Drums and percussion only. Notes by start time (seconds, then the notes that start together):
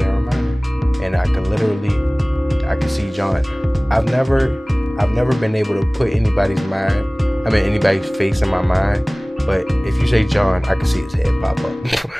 0.00 kick, closed hi-hat
0.31 snare, closed hi-hat
0.64 closed hi-hat
0.82 kick
0.94 closed hi-hat
1.14 kick
1.25 kick, closed hi-hat
1.45 closed hi-hat
1.57 snare, closed hi-hat
1.88 kick, closed hi-hat
2.19 kick, closed hi-hat
2.50 kick, closed hi-hat
2.81 snare, closed hi-hat
3.00 snare, closed hi-hat
3.14 open hi-hat
3.32 kick
3.44 closed hi-hat
3.64 kick
3.75 kick, closed hi-hat
3.95 closed hi-hat
4.07 snare, closed hi-hat
4.25 kick, closed hi-hat
4.40 closed hi-hat
4.70 kick, closed hi-hat
5.00 kick, closed hi-hat
5.31 snare, closed hi-hat
5.64 closed hi-hat
5.82 kick
5.94 closed hi-hat
6.14 kick
6.25 kick, closed hi-hat
6.45 closed hi-hat
6.57 snare, closed hi-hat
6.88 kick, closed hi-hat
7.20 kick, closed hi-hat
7.50 kick, closed hi-hat
7.81 snare, closed hi-hat
8.01 snare
8.14 closed hi-hat
8.32 kick
8.44 closed hi-hat
8.64 kick
8.75 kick, closed hi-hat
8.95 closed hi-hat
9.07 snare, closed hi-hat
9.40 closed hi-hat
9.69 kick, closed hi-hat
10.00 kick, closed hi-hat
10.31 snare, closed hi-hat
10.64 closed hi-hat
10.82 kick
10.94 closed hi-hat
11.14 kick
11.25 kick, closed hi-hat
11.45 closed hi-hat
11.57 snare, closed hi-hat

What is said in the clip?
that reminder. And I could literally I could see John. I've never I've never been able to put anybody's mind I mean anybody's face in my mind but if you say John, I can see his head pop up.